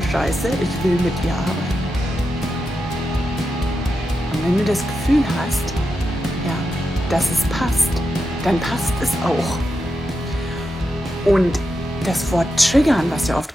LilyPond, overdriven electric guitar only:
\new Staff \with { instrumentName = "Overdriven electric guitar" } { \clef bass \time 4/4 \key e \major \tempo 4 = 125 <fis, cis fis a cis' fis'>4 <fis a cis' fis'>8 <fis a cis' fis'>8 <fis, cis fis a cis' fis'>4 <fis a cis' fis'>4 | <e, b, e gis b gis'>4 <e gis b gis'>8 <e gis b gis'>8 <e, b, e gis b gis'>4 <e gis b gis'>4 | <e, b, e gis b gis'>4 <e gis b gis'>8 <e gis b gis'>8 <e, b, e gis b gis'>4 <e gis b gis'>4 | <fis, cis fis a cis' fis'>4 <fis a cis' fis'>8 <fis a cis' fis'>8 <fis, cis fis a cis' fis'>4 <fis a cis' fis'>4 |
<e, b, e gis b gis'>4 <e gis b gis'>8 <e gis b gis'>8 <e, b, e gis b gis'>4 <e gis b gis'>4 | <e, b, e gis b e'>2~ <e, b, e gis b e'>8 <e, b, e gis b e'>8 <e, b, e gis b e'>4 | <e, b, e gis b e'>2~ <e, b, e gis b e'>8 <e, b, e gis b e'>8 <e, b, e gis b e'>4 | }